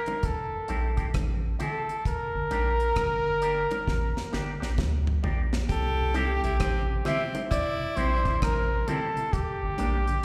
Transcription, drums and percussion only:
0.06 closed hi-hat soft
0.06 high bongo medium
0.23 kick loud
0.23 closed hi-hat medium
0.68 closed hi-hat medium
0.68 high bongo medium
0.97 kick medium
0.97 closed hi-hat soft
1.14 kick loud
1.14 cross-stick medium
1.14 closed hi-hat medium
1.14 high bongo medium
1.60 closed hi-hat medium
1.60 low bongo medium
1.89 closed hi-hat soft
2.05 kick loud
2.05 closed hi-hat medium
2.51 closed hi-hat medium
2.51 high bongo medium
2.80 closed hi-hat medium
2.96 kick medium
2.96 cross-stick loud
2.96 closed hi-hat medium
2.96 high bongo medium
3.42 closed hi-hat medium
3.71 closed hi-hat soft
3.71 high bongo medium
3.88 kick loud
3.88 snare soft
4.17 snare medium
4.33 snare medium
4.33 high bongo soft
4.62 snare medium
4.78 kick loud
4.78 snare medium
4.78 high bongo medium
5.07 mid tom medium
5.24 floor tom loud
5.24 low bongo medium
5.53 snare medium
5.69 kick loud
5.69 closed hi-hat medium
6.14 closed hi-hat medium
6.14 high bongo medium
6.44 closed hi-hat medium
6.60 kick medium
6.60 cross-stick loud
6.60 closed hi-hat medium
6.60 high bongo medium
7.05 cross-stick medium
7.05 closed hi-hat medium
7.05 low bongo medium
7.35 closed hi-hat soft
7.35 high bongo medium
7.51 kick loud
7.51 closed hi-hat loud
7.97 closed hi-hat medium
7.97 high bongo medium
8.25 kick medium
8.25 closed hi-hat soft
8.42 kick loud
8.42 cross-stick loud
8.42 closed hi-hat medium
8.42 high bongo medium
8.88 closed hi-hat medium
8.88 low bongo medium
9.17 closed hi-hat medium
9.33 kick loud
9.33 closed hi-hat medium
9.78 closed hi-hat medium
9.78 high bongo medium
10.07 closed hi-hat medium

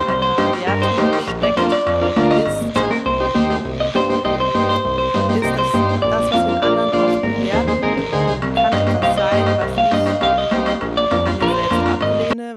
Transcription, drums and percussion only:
0.08 high conga soft
0.08 high timbale medium
0.08 long guiro medium
0.38 high conga medium
0.38 high timbale medium
0.38 short guiro medium
0.53 high timbale medium
0.53 short guiro medium
0.68 high conga soft
0.68 high timbale medium
0.68 long guiro medium
0.98 high conga medium
0.98 high timbale medium
0.98 low timbale medium
0.98 short guiro medium
1.13 high timbale medium
1.13 short guiro medium
1.27 high conga soft
1.27 high timbale medium
1.27 long guiro medium
1.42 high conga medium
1.57 high conga medium
1.57 high timbale medium
1.57 short guiro medium
1.72 high timbale medium
1.72 short guiro medium
1.87 high conga soft
1.87 high timbale medium
1.87 long guiro medium
2.16 high conga medium
2.16 high timbale medium
2.16 low timbale medium
2.16 short guiro medium
2.31 high timbale medium
2.31 short guiro medium
2.46 high conga soft
2.46 high timbale medium
2.46 long guiro medium
2.61 high conga medium
2.76 high conga medium
2.76 high timbale medium
2.76 short guiro medium
2.90 high conga medium
2.90 high timbale medium
2.90 short guiro medium
3.05 high conga soft
3.05 long guiro medium
3.35 high conga medium
3.35 short guiro medium
3.50 low timbale medium
3.50 short guiro medium
3.65 long guiro medium
3.95 high conga medium
3.95 short guiro medium
4.10 high conga medium
4.10 short guiro medium
4.25 high conga soft
4.25 long guiro medium
4.55 high conga medium
4.55 short guiro medium
4.70 short guiro medium
4.85 high conga soft
4.85 long guiro medium
5.14 high conga medium
5.14 short guiro medium
5.29 high conga medium
5.29 short guiro medium
5.44 high conga soft
5.44 long guiro medium
5.74 high conga medium
5.74 short guiro medium
5.89 short guiro medium
6.04 high conga soft
6.04 long guiro medium
6.19 high conga medium
6.34 high conga medium
6.34 short guiro medium
6.48 short guiro medium
6.64 high conga soft
6.64 long guiro medium
6.93 high conga medium
6.93 short guiro medium
7.08 short guiro medium
7.23 high conga medium
7.23 long guiro medium
7.38 high conga medium
7.53 low conga medium
7.53 short guiro medium
7.68 high conga medium
7.68 short guiro medium
7.82 low conga medium
7.82 long guiro medium
7.98 low conga medium
8.13 short guiro medium
8.27 low conga medium
8.27 short guiro medium
8.42 high conga soft
8.42 high timbale medium
8.42 long guiro medium
8.72 high conga medium
8.72 high timbale medium
8.72 short guiro medium
8.87 high conga medium
8.87 high timbale medium
8.87 short guiro medium
9.02 high conga soft
9.02 high timbale medium
9.02 long guiro medium
9.32 high conga medium
9.32 high timbale medium
9.32 short guiro medium
9.46 high timbale medium
9.46 short guiro medium
9.61 high conga soft
9.61 high timbale medium
9.61 long guiro medium
9.77 high conga medium
9.91 high conga medium
9.91 high timbale medium
9.91 short guiro medium
10.06 high timbale medium
10.06 short guiro medium
10.21 high conga soft
10.21 high timbale medium
10.21 long guiro medium
10.51 high conga medium
10.51 high timbale medium
10.51 low timbale medium
10.51 short guiro medium
10.66 high timbale medium
10.66 short guiro medium
10.81 high conga soft
10.81 high timbale medium
10.81 long guiro medium
10.97 high conga medium
11.11 high conga medium
11.11 high timbale medium
11.11 short guiro medium
11.26 high conga medium
11.26 high timbale medium
11.26 short guiro medium
11.41 high conga soft
11.41 high timbale medium
11.41 long guiro medium
11.71 high conga medium
11.71 high timbale medium
11.71 short guiro medium
11.86 high timbale medium
11.86 short guiro medium
12.01 high timbale medium
12.01 long guiro medium

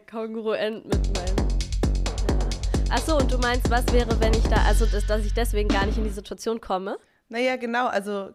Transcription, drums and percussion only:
0.92 kick loud
0.92 closed hi-hat loud
1.04 closed hi-hat medium
1.15 open hi-hat loud
1.15 mid tom medium
1.27 closed hi-hat medium
1.38 kick loud
1.38 closed hi-hat loud
1.50 closed hi-hat medium
1.61 open hi-hat loud
1.72 closed hi-hat medium
1.83 kick loud
1.83 closed hi-hat medium
1.95 closed hi-hat medium
2.06 open hi-hat loud
2.06 mid tom medium
2.18 closed hi-hat medium
2.29 kick loud
2.29 closed hi-hat medium
2.41 closed hi-hat medium
2.41 mid tom medium
2.51 open hi-hat loud
2.63 closed hi-hat medium
2.74 kick loud
2.74 closed hi-hat loud
2.86 closed hi-hat medium
2.97 open hi-hat loud
2.97 mid tom medium
3.09 closed hi-hat medium
3.20 kick loud
3.20 closed hi-hat loud
3.32 closed hi-hat medium
3.42 open hi-hat loud
3.54 closed hi-hat medium
3.65 kick loud
3.65 closed hi-hat medium
3.77 closed hi-hat medium
3.88 kick loud
3.88 open hi-hat loud
3.88 mid tom medium
4.00 closed hi-hat medium
4.11 kick loud
4.11 open hi-hat medium
4.22 kick loud
4.22 closed hi-hat medium
4.22 mid tom medium
4.33 kick loud
4.33 open hi-hat loud
4.45 kick medium
4.45 closed hi-hat medium
4.56 kick loud
4.56 crash medium
5.70 snare medium
5.82 kick medium

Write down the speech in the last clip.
kongruent mit meinen. Ja. Ach so, und du meinst, was wäre, wenn ich da, also dass, dass ich deswegen gar nicht in die Situation komme? Naja, genau, also